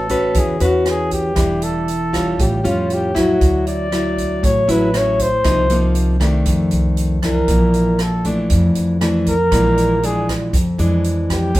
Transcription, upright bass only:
0.00 0.32 A1 medium
0.35 0.59 E2 medium
0.61 1.34 E2 medium
1.37 2.35 E1 loud
2.40 2.63 A1 medium
2.65 3.38 F2 medium
3.41 4.39 D2 medium
4.44 4.67 A1 medium
4.69 5.41 A1 medium
5.44 6.42 C2 loud
6.47 6.70 F2 medium
6.73 7.45 C2 medium
7.48 8.46 A#1 loud
8.50 8.74 F2 medium
8.76 9.48 F2 medium
9.52 10.49 A#1 medium
10.53 10.77 F2 medium
10.79 11.51 F2 medium
11.55 11.59 A1 medium

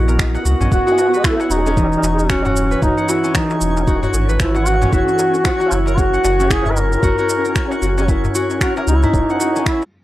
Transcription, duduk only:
0.00 0.19 G#4 loud
0.72 1.26 F#4 loud
1.25 1.52 E4 medium
1.51 2.31 D#4 loud
2.30 2.82 C#4 medium
2.82 3.11 D#4 loud
3.09 3.34 E4 medium
3.35 4.10 D#4 medium
4.40 4.68 E4 medium
4.67 4.92 F#4 medium
4.92 5.73 F#4 loud
5.71 5.99 E4 medium
5.98 6.53 F#4 loud
6.51 6.72 G#4 loud
6.70 6.78 B4 medium
6.77 7.82 A#4 loud
8.62 8.74 F#4 medium
8.88 8.96 D#4 medium
8.95 9.04 E4 medium
9.03 9.66 D#4 medium
9.66 9.86 E4 medium

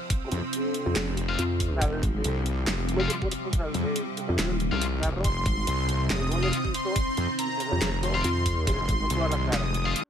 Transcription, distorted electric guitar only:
1.29 1.39 C4 medium
1.29 1.39 F4 medium
1.29 1.39 F5 loud
3.00 3.10 C4 medium
3.00 3.10 F4 medium
3.00 3.10 F5 loud
4.72 4.82 C4 medium
4.72 4.82 F4 medium
4.72 4.82 F5 medium
6.43 6.53 C4 medium
6.43 6.53 F4 medium
6.43 6.53 F5 loud
8.14 8.24 C4 medium
8.14 8.24 F4 medium
8.14 8.24 F5 loud
9.86 9.96 C4 medium
9.86 9.96 F4 medium
9.86 9.96 F5 loud

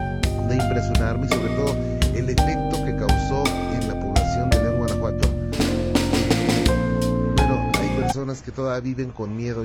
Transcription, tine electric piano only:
0.00 0.26 A#3 medium
0.00 0.26 F#4 medium
0.00 0.26 G#4 medium
0.00 0.26 C#5 medium
0.00 0.26 D#5 medium
0.22 1.27 G2 medium
0.22 0.93 B3 medium
0.22 0.93 F4 medium
0.22 0.94 G4 medium
0.22 0.95 D#5 medium
1.29 2.00 B3 medium
1.29 2.01 F4 medium
1.29 2.01 G4 medium
1.29 2.02 D#5 medium
2.36 3.41 G2 medium
2.36 3.07 C4 medium
2.36 3.07 D#4 medium
2.36 3.08 A#4 medium
2.40 3.09 D5 medium
3.43 4.14 C4 medium
3.43 4.15 F4 medium
3.43 4.15 A4 medium
3.43 4.16 D#5 medium
4.50 5.21 A#3 medium
4.50 5.22 D4 medium
4.50 5.22 F4 medium
4.50 5.23 D5 medium
5.58 6.28 A#3 medium
5.58 6.29 D#4 medium
5.58 6.30 F4 medium
5.58 5.67 A#4 medium
5.68 6.34 C5 medium
5.95 6.28 A#5 medium
6.31 6.64 F5 medium
6.64 7.70 A#2 medium
6.64 7.35 A#3 medium
6.64 7.36 D4 medium
6.64 7.37 A4 medium
6.64 6.74 A#4 medium
6.75 7.41 C5 medium
7.71 8.13 G#3 medium
7.71 8.13 A#3 medium
7.71 8.13 D4 medium
7.71 8.13 G4 medium
7.71 7.81 B4 soft
7.81 8.13 C5 medium

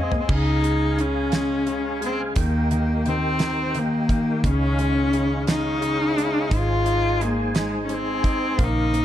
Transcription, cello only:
0.03 0.14 C4 medium
0.12 0.22 A#3 medium
0.21 0.32 C4 medium
0.31 1.02 D#4 loud
1.00 2.03 C#4 medium
2.05 2.20 C4 medium
2.40 3.10 A#3 medium
3.09 3.80 C4 medium
3.79 4.49 A#3 loud
4.47 5.49 C#4 loud
5.50 6.56 D#4 medium
6.54 7.25 F4 loud
7.24 7.56 A#3 medium
7.59 7.82 G#3 medium
7.86 7.96 C#4 medium
7.94 8.65 C4 loud
8.63 9.04 D#4 loud

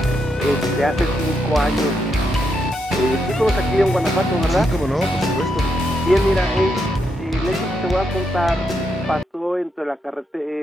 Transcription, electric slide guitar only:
0.00 1.54 B4 loud
2.36 2.54 B5 loud
2.55 2.72 A5 medium
2.73 2.91 F#5 medium
2.91 3.10 A5 medium
3.12 3.30 F#5 loud
3.31 4.42 F#5 medium
5.03 5.21 F#5 loud
5.22 5.40 A5 medium
5.40 6.53 B5 loud
6.58 6.95 B5 loud
7.53 8.13 F#5 medium
8.09 8.45 D5 medium
8.46 9.04 E5 medium
9.05 9.23 D5 medium

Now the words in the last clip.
este hace cinco años. Eh, sí, como aquí en Guanajuato, ¿verdad? Sí, cómo no, por supuesto. Bien, mira, es el hecho que te voy a contar pasó entre la carretera